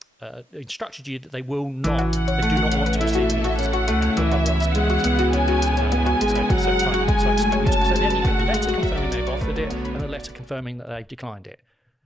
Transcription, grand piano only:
1.84 E3
2.42 A3
2.72 C#4
3.01 E4
3.59 C#4
3.88 A3
4.17 E3
4.75 G#3
5.04 B3
5.33 C#4
5.92 B3
6.21 G#3
6.50 F#3
7.08 G#3
7.37 A3
7.66 C#4
8.25 A3
8.53 G#3
8.83 F#3
9.41 A3
9.70 B3
9.99 D4
10.58 B3
10.87 A3

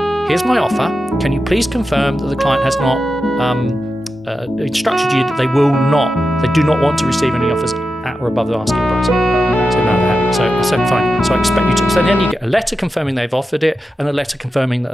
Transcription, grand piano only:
Already playing: E2 G#3 C#4 E4
0.71 G#3 C#4 E4
1.12 B1
1.96 G#3 C#4 E4
3.23 G#3 C#4 E4
3.62 A2
4.47 A3 C#4 E4
5.72 A3 C#4 E4
6.15 E2
6.99 A3 C#4 E4
8.25 A3 C#4 E4
8.67 B1 B2
9.09 F#3
9.49 B2
9.91 F#3
10.77 B2
11.18 B1 B2
11.60 F#3
12.02 B3

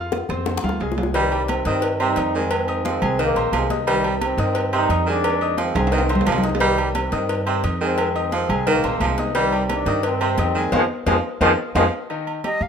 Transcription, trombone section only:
1.16 C3 D#3 G3
1.50 C4
1.68 D#3 G3 C4
2.01 G3 C4 D#4
2.36 D#3 G#3 C4
2.86 D#3 G#3 C4
3.22 D#3 A#3
3.54 C3 D#3 G#3
3.89 C3 D#3 G3
4.24 C4
4.41 D#3 G3 C4
4.74 G3 C4 D#4
5.09 G#3 D4
5.60 D#3 G#3 C4
5.94 D#3 G#3 C4
6.29 G#3 C4 D#4
6.62 C3 D#3 G3
6.97 C4
7.14 D#3 G3 C4
7.82 D#3 G#3 C4
8.34 D#3 G#3 C4
8.68 D#3 A#3
9.02 C3 D#3 G#3
9.36 C3 D#3 G3
9.71 G3 D4
10.05 D#3 G3 C4
10.40 D#3 G3 C4
10.74 D#3 F3 G#3
11.07 D#3 F3 G#3
11.42 D#3 F3 G#3
11.77 D#3 F3 G#3

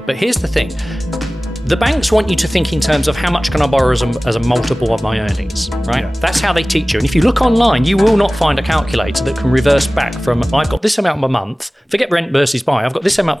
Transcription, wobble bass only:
0.36 A1
1.64 C2
2.29 C2
3.14 A1
3.79 A1
5.07 C2
5.72 B1
7.00 G1
7.22 A1
8.50 C2
9.14 C2
10.00 A1
10.64 A1

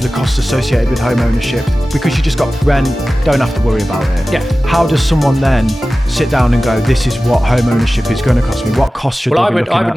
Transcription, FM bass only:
0.15 D2
0.39 G1
0.73 C2
1.10 C2
1.44 C2
1.67 F1
2.04 C2
2.28 A#1
2.62 A#1
2.99 A#1
3.32 A#1
3.56 G1
3.93 D2
4.17 G1
4.51 C2
4.88 C2
5.21 C2
5.45 F1
5.82 C2
6.06 A#1
6.40 A#1
6.77 A#1
7.11 A#1
7.34 G1
7.71 D2
7.95 G1
8.29 C2
8.66 C2

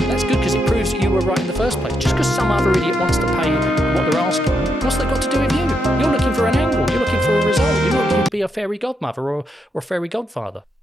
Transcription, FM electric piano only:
Already playing: G#3 C4 F4 C5
0.32 G#3 C4 F4 C5
0.51 G#3 C4 F4 C5
1.01 G#3 C4 F4 G#4
2.05 C3 G3 C4 D#4 A#4
2.58 G3 C4 D#4 A#4
3.08 G3 C4 D#4 A#4
3.27 G3 C4 D#4 A#4
3.77 G3 C4 D#4 A#4
4.46 G#3 C4 F4 C5
5.34 G#3 C4 F4 C5
5.84 G#3 C4 F4 D#5
6.03 G#3 C4 F4 D#5
6.53 G#3 C4 F4 C5
7.56 D#3 G3 A#3 D#4 A#4
8.10 G3 A#3 D#4 C5

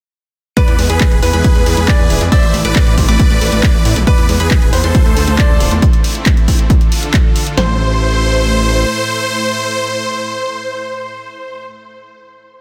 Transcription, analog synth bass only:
0.68 E2
0.79 E2
0.90 E2
1.11 E1
1.22 E2
1.33 E2
1.55 E2
1.66 E2
1.77 E2
1.99 E2
2.10 E1
2.21 F2
2.43 A1
2.54 A1
2.65 A1
2.87 A2
2.98 A1
3.09 A1
3.30 A1
3.41 A1
3.52 A1
3.74 A1
3.85 A2
3.96 B1
4.18 E2
4.29 E2
4.40 E2
4.62 E1
4.73 E2
4.84 E2
5.06 D2
5.17 D2
5.28 D2
5.49 D2
5.60 D1
5.71 E2
7.57 A1

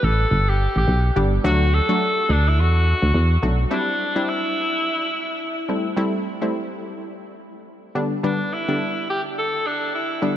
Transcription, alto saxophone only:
0.04 A4
0.49 G4
0.78 G4
1.46 F#4
1.74 A4
2.31 D4
2.48 E4
2.60 F#4
3.72 D4
4.29 E4
8.25 D4
8.54 E4
9.10 G4
9.38 A4
9.66 D4
9.94 E4

